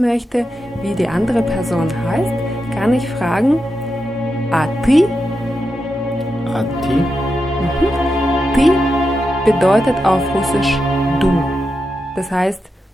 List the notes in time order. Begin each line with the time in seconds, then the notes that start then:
0.32 A#1 A#2 C#4
3.51 A#1 A#2 C#4
6.71 C#2 C#3 F4 G#5
7.51 A5
9.92 C#2 C#3 F4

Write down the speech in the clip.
möchte, wie die andere Person heißt, kann ich fragen, a ty? A ti. Ty bedeutet auf Russisch du. Das heißt,